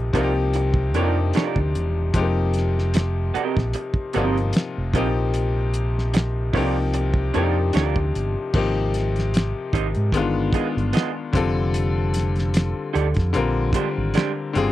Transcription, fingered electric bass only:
Already playing: A#1
0.14 C2
0.95 F2
1.57 D2
1.76 E1
2.15 F1
3.36 muted fingered electric bass stroke
3.58 A#1
4.16 G1
4.78 F1
4.94 A#1
6.54 C2
7.36 F2
7.75 D2
8.16 G1
8.55 G#1
9.74 G#1
9.97 G#2
10.13 G1
10.77 G1
11.34 F1
12.95 D2
13.18 F2
13.36 A#1
13.98 G#1
14.56 G1

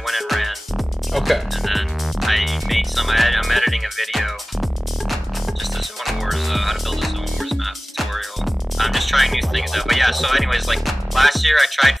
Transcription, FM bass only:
0.68 D#1
1.16 D#1
1.40 D#1
1.75 D#2
2.12 D#1
2.23 D#2
2.60 D#1
2.71 D#1
3.19 D#1
4.52 D#1
5.00 D#1
5.24 D#1
5.59 D#1
6.07 F1
6.31 D#2
6.55 D#1
7.03 D#1
8.36 D#1
8.84 D#1
9.08 D#1
10.39 D#1
10.87 D#1

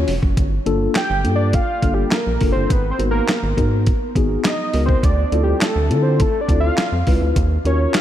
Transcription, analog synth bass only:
0.08 F1
0.23 F#1
0.37 G1
0.66 G1
1.10 G1
1.25 G2
1.82 G1
2.27 A#1
2.41 F#1
2.56 G1
2.70 G#1
2.99 G#1
3.43 G#1
3.58 G#2
4.16 G#1
4.74 C#2
5.03 D2
5.32 D2
5.76 D2
5.90 D3
6.49 D2
6.92 F2
7.07 C#2
7.21 D2
7.36 D#2
7.65 D#2

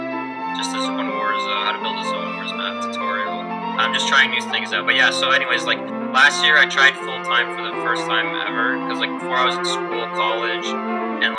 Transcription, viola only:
0.12 E4
0.36 C4
1.08 G3
1.81 A3
2.53 A#3
3.25 A3
4.74 F3
5.50 E3
5.75 G3
5.89 A3
6.01 A#3
6.25 F3
6.99 F3
7.72 E3
8.45 E3
9.18 F3
9.91 F3
10.64 A3

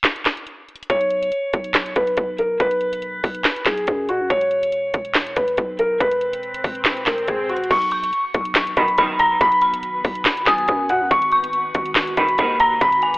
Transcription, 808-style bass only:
0.90 B1
1.54 B1
1.96 B1
2.18 B1
2.60 B1
3.24 B1
3.66 B1
3.88 F#2
4.09 B2
4.20 F#2
4.30 E1
4.94 E1
5.37 E1
5.58 B1
6.00 E1
6.64 E1
7.07 E1
7.28 E1
7.71 B1
8.35 B1
8.77 B1
8.98 B1
9.41 B1
10.05 B1
10.47 B1
10.69 F#2
10.90 B2
11.01 F#2
11.11 G#1
11.75 G#1
12.17 G#1
12.39 D#2
12.81 G#1

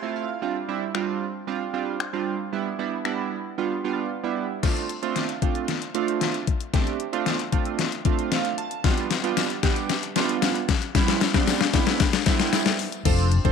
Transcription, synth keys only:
Already playing: C6
0.02 A3 C4 E4 F4
0.16 F5
0.42 G3 C4 D4 F4
0.68 G3 C4 D4 E4
0.94 G3 C4 D4 F4
1.47 G3 C4 D4 F4
1.73 G3 C4 D4 F4
2.13 G3 C4 D4 F4
2.52 G3 B3 D4 E4
2.79 G3 B3 D4 E4
3.05 G3 B3 D4 E4
3.58 G3 B3 D4 F4
3.84 G3 B3 D4 F4
4.23 G3 B3 D4 E4
4.63 A3 C4 D4 F4
5.02 A3 C4 D4 F4
5.42 A3 C4 D4 F4
5.94 A3 C4 D4 F4
6.73 A3 C4 D4 G4
7.13 A3 C4 D4 F4
7.52 A3 C4 D4 F4
8.05 A3 C4 D4 F4
8.32 F5
8.58 A5
8.84 G3 B3 D4 F4
9.23 G3 B3 D4 F4
9.63 G3 B3 D4 G4
10.16 G3 B3 D4 F4
10.95 G3 B3 C4 E4
11.34 G3 B3 C4 D4
11.74 G3 B3 C4 E4
12.26 G3 B3 C4 E4
13.05 C4 D4 F4 A4 C5
13.45 C4 D4 F4 A4 C5

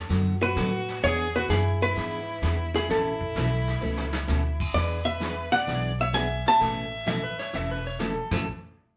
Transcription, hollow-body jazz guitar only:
0.42 B4
1.04 C#5
1.36 B4
1.50 G#4
1.82 B4
2.76 G#4
2.91 A4
4.74 D5
5.05 E5
5.52 F#5
6.01 E5
6.14 G#5
6.48 A5

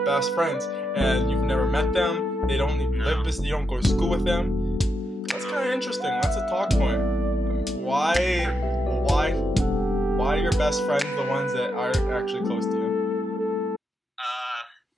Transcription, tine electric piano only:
Already playing: G3 B3 D4 A4 F#5
0.96 G3 B3 C4
1.02 E4 A4
3.82 G3 B3 D4
3.88 F#4 A4
6.68 G3 B3 C4
6.74 E4 A4
8.39 B4 G5
8.63 G4 E5
8.86 F#4 D5
9.10 E4 C5
9.35 C4 A4
9.54 G3 B3 D4
9.60 A4 F#5
12.40 G3 A3 C4
12.46 E4 A4

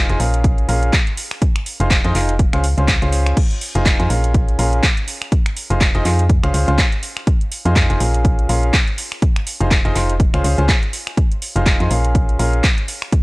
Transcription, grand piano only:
0.09 D#4 F4 G#4 C5 G#5
0.20 C#4 F4 G#4 A#4 F5
0.69 C#4 F4 G#4 A#4 F5
1.80 D#4 F4 G#4 C5 F5
2.05 D#4 F4 G#4 C5 D#5
2.15 D#4 F4 G#4 C5 F5
2.53 C#4 F4 G#4 C5 F5
2.78 C#4 F4 G#4 C5 F5
3.02 C#4 F4 G#4 C5 F5
3.75 D#4 F4 G#4 C5 F5
4.00 D#4 F4 G#4 C5 G#5
4.10 C#4 F4 G#4 A#4 F5
4.59 C#4 F4 G#4 A#4 F5
5.70 D#4 F4 G#4 C5 F5
5.95 D#4 F4 G#4 C5 D#5
6.05 D#4 F4 G#4 C5 F5
6.43 C#4 F4 G#4 C5 F5
6.54 C#4 F4 G#4 C5 F5
6.68 C#4 F4 G#4 C5 F5
7.65 D#4 F4 G#4 C5 F5
7.90 D#4 F4 G#4 C5 G#5
8.00 C#4 F4 G#4 A#4 F5
8.49 C#4 F4 G#4 A#4 F5
9.60 D#4 F4 G#4 C5 F5
9.85 D#4 F4 G#4 C5 D#5
9.95 D#4 F4 G#4 C5 F5
10.34 C#4 F4 G#4 C5 F5
10.44 C#4 F4 G#4 C5 F5
10.58 C#4 F4 G#4 C5 F5
11.56 D#4 F4 G#4 C5 F5
11.80 D#4 F4 G#4 C5 G#5
11.91 C#4 F4 G#4 A#4 F5
12.39 C#4 F4 G#4 A#4 F5

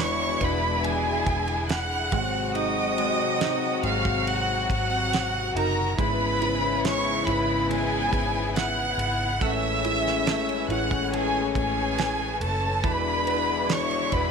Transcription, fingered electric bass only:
Already playing: E1
0.41 E1
1.26 E1
2.12 G#1
3.83 G#1
4.70 G#1
5.55 F#1
5.98 G#1
7.26 G#1
8.13 G#1
8.98 G#1
9.41 A1
10.69 A1
11.55 A1
12.40 F#1
12.84 E1
14.12 E1

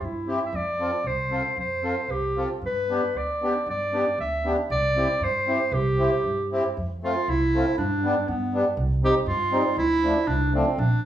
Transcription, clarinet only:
0.05 E4
0.46 E5
0.56 D5
1.07 C5
1.60 C5
2.11 G4
2.66 B4
3.18 D5
3.70 D5
4.20 E5
4.71 D5
5.23 C5
5.74 G4
7.05 F4
7.29 E4
7.78 D4
8.29 B3
9.05 G4
9.28 F4
9.78 E4
10.28 D4
10.56 C4
10.80 D4

